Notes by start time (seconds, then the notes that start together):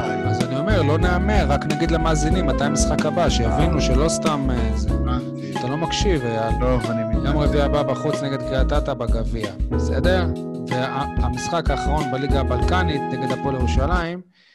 Already playing: E3 B3 F#4 G#4 D#5 F#5
0.05 E3 B3 F#4 G#4 E5, closed hi-hat
0.23 G#2, closed hi-hat
0.40 E5, finger snap, snare
0.55 closed hi-hat
0.70 G#2, kick, closed hi-hat
0.74 G#5
0.88 closed hi-hat
1.01 C#2 C#3 G#3 B3 E4 F#4 D#5, kick, closed hi-hat
1.06 F#5
1.20 closed hi-hat
1.34 kick, closed hi-hat
1.53 closed hi-hat
1.70 F#5, finger snap, snare
1.85 B1, closed hi-hat
2.00 G#1, open hi-hat
2.17 snare, closed hi-hat
2.30 A1 A2 A3 C4 G4 B4, kick, closed hi-hat
2.35 E5
2.50 C5, closed hi-hat
2.63 A2 A3 B3 G4 B4, closed hi-hat
2.67 C4 E5
2.80 C2, kick, closed hi-hat
2.98 G5, finger snap, snare
3.13 closed hi-hat
3.27 C2, kick, closed hi-hat
3.31 F#5
3.46 closed hi-hat
3.59 D2 D3 A3 E4 F#4 C5, kick, closed hi-hat
3.64 E5
3.77 A1, snare, closed hi-hat
3.91 kick, closed hi-hat
4.09 closed hi-hat
4.25 A3 C4 E4, finger snap, snare
4.42 B1, closed hi-hat
4.56 C2 A3 C4 E4, closed hi-hat
4.73 closed hi-hat
4.88 C#2 C#3 B3 D#4 E4 C#5, kick, closed hi-hat
5.07 closed hi-hat
5.20 closed hi-hat
5.38 closed hi-hat
5.52 G#5, cross-stick, closed hi-hat
5.70 closed hi-hat
5.85 B1, closed hi-hat
6.01 B1, kick, closed hi-hat
6.15 closed hi-hat
6.20 G#5
6.48 G#1, kick, closed hi-hat
6.67 closed hi-hat
6.78 F#5, closed hi-hat
6.84 E5, cross-stick
7.11 A#1 C#3 B3 D#4 E5, kick, open hi-hat
7.15 E4 C#5 D#5
7.30 cross-stick, closed hi-hat
7.45 B1 B2 B3 D#4 G#4 A4 C#5, kick, closed hi-hat
7.65 closed hi-hat
7.78 closed hi-hat
7.97 closed hi-hat
8.10 cross-stick, closed hi-hat
8.43 A1, closed hi-hat
8.59 A1, kick, closed hi-hat
8.74 kick, closed hi-hat
9.07 F#1, kick, closed hi-hat
9.26 closed hi-hat
9.40 cross-stick, closed hi-hat
9.59 kick, closed hi-hat
9.71 D#2 B2 B3 D#4 G#4 A4 B4, open hi-hat
9.89 closed hi-hat
10.02 E2 E3 B3 F#4 G#4 D#5, kick, closed hi-hat
10.23 closed hi-hat
10.36 closed hi-hat
10.54 closed hi-hat
10.68 G#5, cross-stick, closed hi-hat
10.86 closed hi-hat
11.01 D#2, closed hi-hat
11.17 D#2, kick, closed hi-hat
11.33 G#5, closed hi-hat
11.51 closed hi-hat
11.65 B1 F#5, kick, closed hi-hat
11.84 B1, closed hi-hat
11.97 F#5, cross-stick, closed hi-hat
12.16 closed hi-hat
12.29 D#2 B3 E4 F#4 G#4 D#5 G#5, kick, closed hi-hat
12.47 cross-stick, closed hi-hat
12.61 E2 E3 B3 F#4 G#4 D#5, kick, closed hi-hat
12.82 closed hi-hat
12.95 closed hi-hat
13.13 closed hi-hat
13.27 cross-stick, closed hi-hat
13.47 D#2
13.60 D#2, closed hi-hat
13.75 kick, closed hi-hat
13.92 kick, snare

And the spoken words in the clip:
אז אני אומר, לא נאמר, רק נגיד למאזינים מתי המשחק הבא, שיבינו שלא סתם אה, זה. הבנתי. אתה לא מקשיב, אייל. טוב, אני יום מתנצל. רביעי הבא בחוץ נגד קריית אתא בגביע, בסדר? והמשחק האחרון בליגה הבלקנית נגד הפועל ירושלים